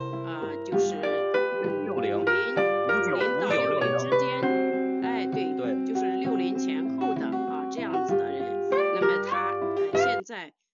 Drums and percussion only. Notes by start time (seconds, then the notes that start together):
0.72 kick
1.64 kick
2.56 kick
3.48 kick
4.40 kick
5.32 kick
6.24 kick
7.16 kick
8.09 kick
9.01 kick
9.93 kick